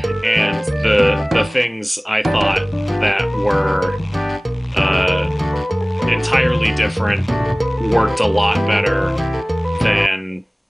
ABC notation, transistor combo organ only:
X:1
M:4/4
L:1/8
Q:1/4=190
K:G
V:1 name="Transistor combo organ"
z8 | z8 | z D =F G _B =B3- | B z6 A |
B A A B A [_A=A] B A | c2 z4 z A | B A A B A [_A=A] B A | [Ec]2 z A2 B2 B |]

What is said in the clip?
and the the things I thought that were uh entirely different worked a lot better than